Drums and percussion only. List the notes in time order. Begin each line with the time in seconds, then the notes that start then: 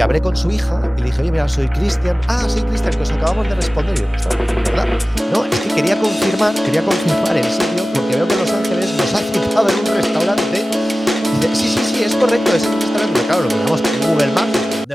0.06 snare, shaker
0.15 ride, shaker
0.32 ride
0.42 ride
0.49 open hi-hat, shaker
0.67 ride
0.84 snare, ride, shaker
1.01 ride
1.10 ride
1.19 ride, shaker
1.36 ride
1.45 ride, shaker
1.53 ride, shaker
1.62 ride
1.71 ride
1.88 snare, ride, shaker
1.97 ride
2.05 ride
2.15 ride
2.23 ride, shaker
2.40 ride
2.57 ride, shaker
2.75 ride
2.84 snare, shaker
2.92 ride, shaker
3.09 ride
3.18 ride
3.27 open hi-hat, shaker
3.45 ride
3.62 snare, ride, shaker
3.79 ride
3.88 ride
3.96 ride, shaker
4.14 ride
4.22 ride, shaker
4.31 snare, ride, shaker
4.40 snare, ride
4.48 snare, ride, shaker
4.57 snare, ride
4.66 snare, ride, shaker
4.74 snare, ride
4.83 snare, ride
4.87 snare, ride
4.92 snare, ride
5.00 ride, shaker
5.17 closed hi-hat, ride
5.35 closed hi-hat, ride
5.52 snare, closed hi-hat, ride
5.61 cross-stick, snare
5.70 open hi-hat, ride
5.87 closed hi-hat, ride
5.96 ride
6.04 closed hi-hat, open hi-hat
6.22 snare, closed hi-hat, ride
6.31 cross-stick
6.39 snare, open hi-hat, ride
6.56 closed hi-hat, ride
6.65 cross-stick, ride
6.74 closed hi-hat, ride
6.91 snare, closed hi-hat, ride
6.99 cross-stick, ride
7.08 open hi-hat, ride
7.18 ride
7.26 closed hi-hat, ride
7.43 snare, closed hi-hat, ride
7.52 ride
7.60 snare, closed hi-hat, ride
7.69 ride
7.78 open hi-hat, ride
7.95 closed hi-hat, ride
8.12 closed hi-hat, ride
8.30 snare, closed hi-hat, ride
8.39 cross-stick, snare
8.47 open hi-hat, ride
8.65 closed hi-hat, ride
8.74 ride
8.82 closed hi-hat, open hi-hat
8.99 snare, closed hi-hat, ride
9.08 cross-stick
9.16 snare, open hi-hat, ride
9.34 closed hi-hat, ride
9.43 cross-stick, ride
9.51 closed hi-hat, ride
9.69 snare, closed hi-hat, ride
9.77 cross-stick, ride
9.86 open hi-hat, ride
9.95 ride
10.03 snare, closed hi-hat, ride
10.12 snare
10.20 snare, closed hi-hat, ride
10.29 ride
10.38 snare, closed hi-hat, ride
10.47 ride
10.55 open hi-hat, ride
10.72 closed hi-hat, ride
10.90 closed hi-hat, ride
11.07 snare, closed hi-hat, ride
11.16 cross-stick, snare
11.25 open hi-hat, ride
11.41 closed hi-hat, ride
11.52 ride
11.59 closed hi-hat, open hi-hat
11.77 snare, closed hi-hat, ride
11.85 cross-stick
11.94 snare, open hi-hat, ride
12.11 closed hi-hat, ride
12.20 cross-stick, ride
12.29 closed hi-hat, ride
12.46 snare, closed hi-hat, ride
12.55 cross-stick, ride
12.63 open hi-hat, ride
12.72 ride
12.81 closed hi-hat, ride
12.98 snare, closed hi-hat, ride
13.07 ride
13.15 snare, closed hi-hat, ride
13.25 ride
13.33 open hi-hat, ride
13.50 closed hi-hat, ride
13.67 closed hi-hat, ride
13.84 snare, closed hi-hat, ride
13.93 cross-stick, snare
14.02 open hi-hat, ride
14.19 closed hi-hat, ride
14.28 ride
14.37 snare, closed hi-hat, ride
14.54 snare, closed hi-hat, ride
14.63 cross-stick
14.71 snare, open hi-hat, ride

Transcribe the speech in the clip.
hablé con su hija y le dije, oye, mira, soy Cristian. Ah, sí, Cristian, que os acabamos de responder. Y yo, ostras, pues es verdad. No, es que quería confirmar, quería confirmar el sitio porque veo que en Los Ángeles nos ha citado en un restaurante Dice, sí, sí, sí, es correcto, es el restaurante. Claro, lo miramos en Google Maps. Yo digo, ¿dónde